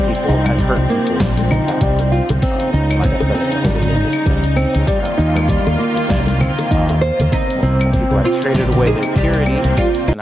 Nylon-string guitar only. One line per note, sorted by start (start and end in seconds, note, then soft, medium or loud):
0.28 0.58 D#4 medium
0.59 0.75 G3 medium
0.89 1.19 A#3 medium
1.20 1.30 G3 medium
1.51 1.80 D#4 medium
1.81 1.98 G3 medium
2.12 2.28 F4 medium
2.42 2.72 C4 medium
2.73 3.03 D#4 medium
3.04 3.33 C4 medium
3.34 3.51 C4 medium
3.65 3.75 G3 medium
3.95 4.25 D#4 medium
4.26 4.43 G3 medium
4.56 4.73 C4 medium
4.87 4.97 G3 medium
5.18 5.47 D#4 medium
5.49 5.65 G3 medium
5.79 6.08 A#3 medium
6.10 6.20 G3 medium
6.40 6.50 C4 medium
6.71 6.87 D#4 medium
7.01 7.18 C5 medium
7.32 7.61 C4 medium
7.63 7.92 C4 medium
7.93 8.23 C4 medium
8.24 8.41 C4 medium
8.55 8.65 G3 medium
8.86 9.15 D#4 medium
9.16 9.33 G3 medium
9.47 9.63 C4 medium
9.77 9.87 G3 medium
10.08 10.13 D#4 medium